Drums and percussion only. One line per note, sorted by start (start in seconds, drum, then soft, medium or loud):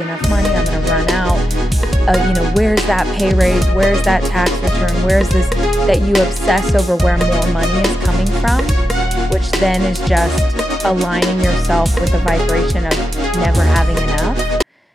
0.24 kick loud
0.24 closed hi-hat medium
0.24 crash loud
0.45 cross-stick medium
0.45 closed hi-hat medium
0.66 closed hi-hat medium
0.87 closed hi-hat medium
1.08 snare loud
1.08 closed hi-hat medium
1.30 closed hi-hat medium
1.51 closed hi-hat medium
1.72 kick loud
1.72 open hi-hat medium
1.83 cross-stick medium
1.93 kick loud
1.93 closed hi-hat medium
2.14 cross-stick medium
2.14 closed hi-hat medium
2.35 closed hi-hat medium
2.56 kick medium
2.56 closed hi-hat medium
2.77 snare loud
2.77 closed hi-hat medium
2.99 closed hi-hat medium
3.20 closed hi-hat medium
3.31 kick loud
3.41 open hi-hat medium
3.62 kick loud
3.62 closed hi-hat medium
3.83 cross-stick medium
3.83 closed hi-hat medium
4.04 closed hi-hat medium
4.25 closed hi-hat medium
4.46 snare loud
4.46 closed hi-hat medium
4.67 closed hi-hat medium
4.88 closed hi-hat medium
5.10 kick loud
5.10 open hi-hat medium
5.21 cross-stick medium
5.31 kick loud
5.31 closed hi-hat medium
5.52 cross-stick medium
5.52 closed hi-hat medium
5.73 closed hi-hat medium
5.94 kick medium
5.94 closed hi-hat medium
6.15 snare loud
6.15 closed hi-hat medium
6.36 closed hi-hat medium
6.58 closed hi-hat medium
6.69 kick loud
6.79 open hi-hat medium
7.00 kick loud
7.00 closed hi-hat medium
7.21 cross-stick medium
7.21 closed hi-hat medium
7.42 closed hi-hat medium
7.63 closed hi-hat medium
7.84 snare loud
7.84 closed hi-hat medium
8.05 closed hi-hat medium
8.27 closed hi-hat medium
8.48 kick loud
8.48 open hi-hat loud
8.59 cross-stick medium
8.69 kick loud
8.69 closed hi-hat medium
8.90 cross-stick medium
8.90 closed hi-hat medium
9.11 closed hi-hat medium
9.32 kick medium
9.32 closed hi-hat medium
9.53 snare loud
9.53 closed hi-hat medium
9.74 closed hi-hat medium
9.96 closed hi-hat medium
10.07 kick loud
10.17 open hi-hat loud
10.38 kick loud
10.38 closed hi-hat medium
10.59 cross-stick medium
10.59 closed hi-hat medium
10.80 closed hi-hat medium
11.01 closed hi-hat medium
11.22 snare loud
11.22 closed hi-hat medium
11.44 closed hi-hat medium
11.65 closed hi-hat medium
11.86 kick loud
11.86 open hi-hat loud
11.97 cross-stick medium
12.07 kick loud
12.07 closed hi-hat medium
12.28 cross-stick medium
12.28 closed hi-hat medium
12.49 closed hi-hat medium
12.70 kick medium
12.70 closed hi-hat medium
12.91 snare loud
12.91 closed hi-hat medium
13.13 closed hi-hat medium
13.34 closed hi-hat medium
13.45 kick loud
13.55 open hi-hat loud
13.76 kick loud
13.76 closed hi-hat medium
13.76 crash soft
13.97 cross-stick medium
13.97 closed hi-hat medium
14.18 closed hi-hat medium
14.39 closed hi-hat medium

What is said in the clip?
enough money i'm going to run out uh, you know, where's that pay raise? Where's that tax return? Where's this that you obsess over where more money is coming from, which then is just aligning yourself with a vibration of never having enough.